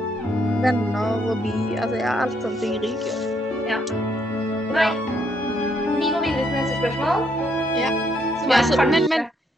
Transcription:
Already playing: F#2 A3 C#4 F#4 A4 A5
0.22 G#2 B3 G#4 F5
0.64 B3
1.02 F4 B4 F#5
1.43 A2 C#4 F#4 G#5
1.86 C#5
2.26 B4 F#5
2.69 A4 C#5
3.09 A3
3.50 F#4 D5
3.89 A2 C#4 A4 E5
4.30 A3
4.69 E4 C#5 C#6
5.07 B1 D4 G#4 G#5
5.47 G#3
5.84 D4 D5 A5
6.24 C#2 E4 B5
6.65 C#5
7.01 B4 A5
7.39 E4 C#5 G#5
7.79 A3
8.15 E4 A5
8.53 D#2 F#4 A#5
8.95 A#3

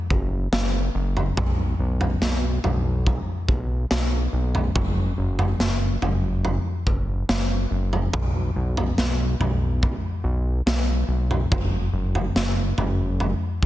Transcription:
0.10 F#1, kick
0.52 F#1, snare
0.95 F#1
1.17 floor tom
1.37 B1, kick, floor tom
1.79 B1
2.01 floor tom
2.22 B1, snare
2.64 B1, floor tom
3.07 kick, floor tom
3.48 B1, kick
3.91 B1, snare
4.33 B1
4.55 floor tom
4.76 F#1, kick, floor tom
5.18 F#1
5.39 floor tom
5.60 F#1, snare
6.02 F#1, floor tom
6.45 floor tom
6.87 F#1, kick
7.29 F#1, snare
7.71 F#1
7.93 floor tom
8.13 B1, kick, floor tom
8.56 B1
8.77 floor tom
8.98 B1, snare
9.40 B1, floor tom
9.83 kick, floor tom
10.24 B1
10.66 B1, snare
11.08 B1
11.31 floor tom
11.52 F#1, kick, floor tom
11.93 F#1
12.15 floor tom
12.36 F#1, snare
12.78 F#1, floor tom
13.20 floor tom
13.62 F#1, kick

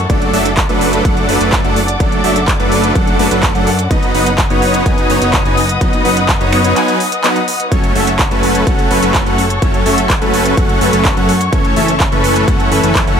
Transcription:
Already playing: A4 F#5
0.10 F#1 F#3 A3 D4 A4 D5 D6, kick, closed hi-hat
0.22 closed hi-hat
0.34 F#1 F#3 A3 D4 A4 E5, open hi-hat
0.45 closed hi-hat
0.57 kick, clap, closed hi-hat
0.69 F#1 F#3 A3 D4 A4 B4, closed hi-hat
0.81 open hi-hat
0.93 closed hi-hat
1.05 F#3 A3 D4 A4 F#5, kick, closed hi-hat
1.17 closed hi-hat
1.29 F#1 F#3 A3 D4 A4 B4, open hi-hat
1.41 F#1 F#3 A3 D4 A4 B4, closed hi-hat
1.53 kick, clap, closed hi-hat
1.64 F#1 F#3 A3 D4 A4 F#5, closed hi-hat
1.76 open hi-hat
1.88 closed hi-hat
2.00 F#3 A3 D4 A4 D5, kick, closed hi-hat
2.12 closed hi-hat
2.24 F#1 F#3 A3 D4 A4 E5, open hi-hat
2.36 closed hi-hat
2.48 kick, clap, closed hi-hat
2.60 F#1 F#3 A3 D4 A4 B4, closed hi-hat
2.72 open hi-hat
2.84 closed hi-hat
2.95 F#1 F#3 A3 D4 A4 F#5, kick, closed hi-hat
3.07 closed hi-hat
3.19 F#1 F#3 A3 D4 A4 B4, open hi-hat
3.31 F#1 F#3 A3 D4 A4 B4, closed hi-hat
3.43 kick, clap, closed hi-hat
3.55 F#2 F#3 A3 D4 A4 F#5, closed hi-hat
3.67 open hi-hat
3.79 closed hi-hat
3.91 F#1 F#3 B3 D#4 B4 D#5 D#6, kick, closed hi-hat
4.03 closed hi-hat
4.14 F#1 F#3 B3 D#4 B4 F#5, open hi-hat
4.26 closed hi-hat
4.38 kick, clap, closed hi-hat
4.50 F#1 F#3 B3 D#4 B4 C#5, closed hi-hat
4.62 open hi-hat
4.74 closed hi-hat
4.86 F#3 B3 D#4 B4 G#5, kick, closed hi-hat
4.98 closed hi-hat
5.10 F#1 F#3 B3 D#4 B4 C#5, open hi-hat
5.22 F#1 F#3 B3 D#4 B4 C#5, closed hi-hat
5.33 kick, clap, closed hi-hat
5.45 F#1 F#3 B3 D#4 B4 G#5, closed hi-hat
5.57 open hi-hat
5.69 closed hi-hat
5.81 F#1 F#3 B3 D#4 B4 D#5, kick, closed hi-hat
5.93 closed hi-hat
6.05 F#1 F#3 B3 D#4 B4 F#5, open hi-hat
6.17 closed hi-hat
6.29 kick, clap, closed hi-hat
6.41 F#1 F#3 B3 D#4 B4 C#5, closed hi-hat
6.53 finger snap, open hi-hat
6.64 closed hi-hat
6.76 F#3 B3 D#4 B4 G#5, clap, closed hi-hat
6.88 closed hi-hat
7.00 open hi-hat
7.12 closed hi-hat
7.24 F#3 B3 D#4 B4 F#5, clap, closed hi-hat
7.36 closed hi-hat
7.48 open hi-hat
7.60 closed hi-hat
7.72 F#1 F#3 A3 C#4 A4 C#5 C#6, kick, closed hi-hat
7.84 closed hi-hat
7.95 F#1 F#3 A3 C#4 A4 E5, open hi-hat
8.07 closed hi-hat
8.19 kick, clap, closed hi-hat
8.31 F#1 F#3 A3 C#4 A4 B4, closed hi-hat
8.43 open hi-hat
8.55 closed hi-hat
8.67 F#1 F#3 A3 C#4 A4 F#5, kick, closed hi-hat
8.79 closed hi-hat
8.91 F#1 F#3 A3 C#4 A4 B4, open hi-hat
9.03 F#1 F#3 A3 C#4 A4 B4, closed hi-hat
9.14 kick, clap, closed hi-hat
9.26 F#1 F#3 A3 C#4 A4 F#5, closed hi-hat
9.38 open hi-hat
9.50 closed hi-hat
9.62 F#1 F#3 A3 C#4 A4 C#5, kick, closed hi-hat
9.74 closed hi-hat
9.86 F#1 F#3 A3 C#4 A4 E5, open hi-hat
9.98 closed hi-hat
10.10 kick, clap, closed hi-hat
10.22 F#1 F#3 A3 C#4 A4 B4, closed hi-hat
10.34 open hi-hat
10.46 closed hi-hat
10.57 F#3 A3 C#4 A4 F#5, kick, closed hi-hat
10.69 closed hi-hat
10.81 F#1 F#3 A3 C#4 A4 B4, open hi-hat
10.93 F#1 F#3 A3 C#4 A4 B4, closed hi-hat
11.05 kick, clap, closed hi-hat
11.17 F#2 F#3 A3 C#4 A4 F#5, closed hi-hat
11.29 open hi-hat
11.41 closed hi-hat
11.53 F#1 E3 A3 C#4 A4 C#5 E5, kick, closed hi-hat
11.65 closed hi-hat
11.76 F#1 E3 A3 C#4 A4 E5, open hi-hat
11.88 closed hi-hat
12.00 kick, clap, closed hi-hat
12.12 F#1 E3 A3 C#4 A4 B4, closed hi-hat
12.24 open hi-hat
12.36 closed hi-hat
12.48 E3 A3 C#4 A4 F#5, kick, closed hi-hat
12.60 closed hi-hat
12.72 F#1 E3 A3 C#4 A4 B4, open hi-hat
12.84 F#1 E3 A3 C#4 A4 B4, closed hi-hat
12.95 kick, clap, closed hi-hat
13.07 F#1 E3 A3 C#4 A4 F#5, closed hi-hat

